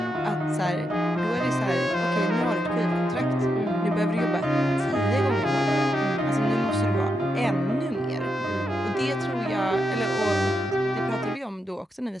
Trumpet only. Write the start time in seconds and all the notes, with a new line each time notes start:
Already playing: F#4
0.91 G#4
1.17 C5
1.67 C#5
1.94 C5
2.31 A#4
2.44 C5
2.69 G#4
4.17 G4
4.43 F4
4.80 G4
4.94 G#4
5.30 A#4
5.44 G#4
5.94 G4
6.19 F4
8.20 C5
8.68 G#4
8.95 G4
9.33 F4
9.47 D#4
9.71 G4
10.72 G4
11.10 A#4
11.23 G#4